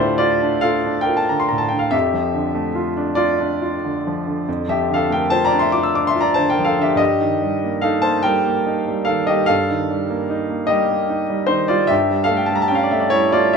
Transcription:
Already playing: D2 A2 D3 F4 G4 A4 C5 D5 E5 F5
0.00 A3 E4
0.18 F4 D5
0.42 D4
0.61 F4 A4 F5
0.86 D4
1.01 A#4 G5
1.08 F4
1.17 A5
1.29 D3 A#5
1.40 C6
1.48 A2 A#5
1.58 A5
1.69 G5
1.73 D3
1.79 F5
1.91 F2 G4 E5
2.14 F3
2.34 D3
2.54 A3
2.75 F4
2.97 D4
3.15 F4 D5
3.40 D4
3.62 F4
3.84 D3
4.07 F3
4.27 D3
4.48 F2
4.68 F3 G4 E5
4.90 D3
4.94 A4 F5
5.10 A3 A#4 G5
5.30 F4 C5 A5
5.45 D5 A#5
5.53 D4
5.59 E5 C6
5.72 F4 D6
5.83 E6
5.95 D4 D6
6.07 E5 C6
6.16 F4
6.21 D5 A#5
6.34 D3 C5 A5
6.50 A#4 G5
6.59 F3
6.64 A4 F5
6.79 D3 G4 E5
6.95 G2 G4 D#5
7.21 D#3
7.43 G3
7.64 A#3
7.82 D#4 A4 F5
8.02 A#3 C5 A5
8.23 G3 A#4 G5
8.46 A#3
8.66 D#4
8.88 G3
9.05 D#3 A4 F5
9.27 G3 G4 D#5
9.46 G2 A4 F5
9.71 D#3
9.91 G3
10.10 A#3
10.30 D#4
10.50 A#3
10.67 G3 G4 D#5
10.90 A#3
11.10 D#4
11.30 G3
11.47 D#3 D#4 C5
11.68 G3 F4 D5
11.87 G2 G4 E5
12.11 G3
12.24 A4 F5
12.31 A3
12.37 G5
12.46 A5
12.52 G3 A#5
12.62 A5
12.68 C#4 G5
12.75 F5
12.83 D5
12.91 A3 E5
13.00 D5
13.10 G3 E4 C#5
13.32 A3 F4 D5

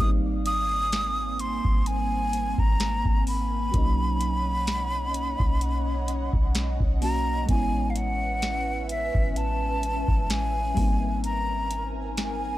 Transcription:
Already playing: G3
0.00 G#1 A#3 B3 C4 D#4 G#5 D#6
0.07 C4
0.46 D#6, closed hi-hat
0.92 snare, closed hi-hat
1.39 C6, closed hi-hat
1.65 G#1, kick
1.86 G#5, closed hi-hat
2.33 closed hi-hat
2.58 G#1 A#5, kick
2.80 snare, closed hi-hat
3.05 G#1, kick
3.27 B5, open hi-hat
3.71 B1 F#3 A#3 C#4 C#5 D#5 F#5, kick, closed hi-hat
3.75 C#4 D#4
4.21 closed hi-hat
4.67 snare, closed hi-hat
5.14 closed hi-hat
5.40 B1, kick
5.61 closed hi-hat
6.08 closed hi-hat
6.33 B1, kick
6.55 snare, closed hi-hat
6.80 B1, kick
7.01 F#3 A#3 C#4 F#4 A#5, open hi-hat
7.46 A1 G#3 B3 C#4 B4 E5 G#5, kick, closed hi-hat
7.50 C#4 E4
7.90 F5
7.96 F#5, closed hi-hat
8.42 snare, closed hi-hat
8.89 E5, closed hi-hat
9.15 A1, kick
9.36 A5, closed hi-hat
9.83 closed hi-hat
10.08 A1, kick
10.30 G#5, snare, closed hi-hat
10.74 G#1 G3 A#3 C4 A#4 G#5 A#5, kick, open hi-hat
10.78 C4 D#4
11.24 A#5, closed hi-hat
11.71 closed hi-hat
12.17 G#5, snare, closed hi-hat

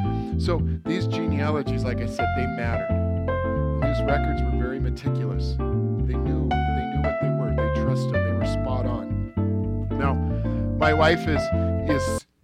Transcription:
Already playing: G5
0.04 A1 A3 C4 E4 G4
0.32 E2
0.47 A1
0.59 E2
0.85 A3 C4 E4 A4, muted fingered electric bass stroke
1.01 A2
1.12 A3 C4 E4 A4, muted fingered electric bass stroke
1.28 G2
1.39 G5
1.66 A1 A3 C4 E4 G4 E5
1.82 G1
1.93 D5
2.19 F1 F5
2.36 E3 A3 C4 G4
2.63 F1
2.73 E5
2.89 F2 A3 C4 E4 A4
3.17 F1
3.28 C5
3.44 A3 C4 E4 A4
3.56 D2
3.82 A#1 E5
3.97 A3 C4 E4 A4
4.08 C2 A#3 D4 F4 G4 F5
4.37 C2
4.52 A#3 D4 F4 G4
4.80 C2
5.06 C3 A#3 D4 F4 A4
5.34 C2
5.59 A#3 D4 F4 G4
5.72 A2
5.99 C2
6.13 A#3 D4 F4 G4
6.25 D2 A3 C4 E4 F#4
6.51 D2 F#5
6.67 A3 C4 E4 A4
6.95 D2
7.04 E5
7.20 D3 A3 C4 E4 F#4
7.48 D2
7.58 C5
7.75 A3 C4 E4 F#4
7.87 C3
8.14 F#2 D5
8.28 A3 C4 E4 A4
8.41 G1 A#3 D4 E4 A4 E5
8.69 G1
8.83 A#3 D4 E4 C5
9.10 G1
9.37 G2 A#3 D4 E4 A4
9.64 G1
9.90 A#3 D4 E4 A4
10.02 E2 G5
10.30 A1 D5
10.44 A#3 D4 E4 C5
10.57 G1
10.82 F1 F5
10.98 E3 A3 C4 G4
11.26 F1
11.36 E5
11.52 F2 A3 C4 E4 A4
11.79 F1
11.89 C5
12.07 A3 C4 E4 A4

